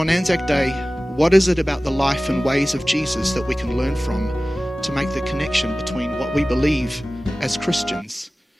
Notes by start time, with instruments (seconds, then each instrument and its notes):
Already playing: nylon-string guitar B3
0.06 upright bass B1, nylon-string guitar B2 F#4, french horn B3, flugelhorn F#5
0.30 nylon-string guitar D#4
0.52 nylon-string guitar F#3 B4
0.76 nylon-string guitar F#4
0.97 upright bass B1, nylon-string guitar B2
1.21 nylon-string guitar D#4
1.42 nylon-string guitar F#3
1.66 nylon-string guitar F#4
1.86 nylon-string guitar B2 F#4, french horn F#3, flugelhorn D#5
2.11 nylon-string guitar D#4
2.32 nylon-string guitar F#3 B4
2.55 nylon-string guitar F#4
2.77 upright bass B1, nylon-string guitar B2, french horn F#3, flugelhorn C#5
2.99 nylon-string guitar D#4
3.22 upright bass B1, nylon-string guitar F#3
3.45 nylon-string guitar F#4
3.67 upright bass B1, nylon-string guitar B2 F#4, french horn D#3, flugelhorn B4
3.90 nylon-string guitar D#4
4.11 nylon-string guitar F#3 F#4
4.34 nylon-string guitar F#4
4.55 upright bass B1, nylon-string guitar B2, french horn F#3, flugelhorn C#5
4.78 nylon-string guitar D#4
5.01 nylon-string guitar F#3
5.23 nylon-string guitar F#4
5.44 nylon-string guitar B2 F#4, french horn F#3, flugelhorn D#5
5.69 nylon-string guitar D#4
5.90 nylon-string guitar F#3 B4, french horn F#3, flugelhorn D#5
6.13 nylon-string guitar F#4
6.35 upright bass B1, nylon-string guitar B2
6.59 nylon-string guitar D#4
6.80 upright bass A#1, nylon-string guitar B2
7.03 nylon-string guitar A#2
7.25 upright bass G#1, nylon-string guitar G#2 G#3 B3 D#4 B4, french horn G#3, flugelhorn F5, kick, snare
7.49 nylon-string guitar B3, snare
7.70 nylon-string guitar G#3 B4, snare
7.94 nylon-string guitar D#4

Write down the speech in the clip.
on Anzac Day, what is it about the life and ways of Jesus that we can learn from to make the connection between what we believe as Christians